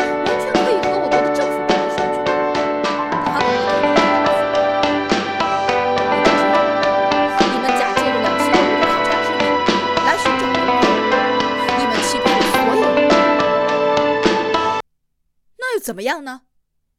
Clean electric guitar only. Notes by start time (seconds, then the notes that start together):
3.41 B3
3.83 D4
3.98 D4
4.26 E4
4.83 D4
5.41 E4
5.69 B3
6.12 D4
6.26 D4
6.54 E4
7.11 D4
7.69 B3
7.97 C4
8.40 D4
8.54 D4
8.83 E4
9.40 D4
9.97 E4
10.25 C4
10.68 B3
10.82 A3
11.12 C4
11.68 B3
12.26 C4
12.54 C4
12.97 D4
13.12 D4
13.40 E4
13.97 D4
14.54 E4